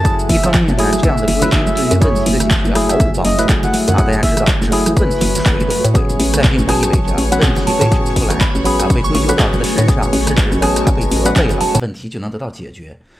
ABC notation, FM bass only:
X:1
M:4/4
L:1/16
Q:"Swing 16ths" 1/4=122
K:F#m
V:1 name="FM bass" clef=bass
F,,2 F,,,3 F,,,3 F,,,2 F,,,2 F,,, z2 F,,- | F,,2 F,,,3 F,,,3 F,,,2 F,,,2 F,,, z2 F,,- | F,,2 F,,,3 F,,,3 F,,,2 F,,,2 F,,, z2 A,,- | A,,2 A,,,3 A,,,3 A,,,2 A,,,2 A,,, z2 A,,- |
A,,2 A,,,3 A,,,3 A,,,2 A,,,2 A,,, z2 A,,- | A,,2 A,,,3 A,,,3 A,,,2 A,,,2 A,,, z2 A,, |]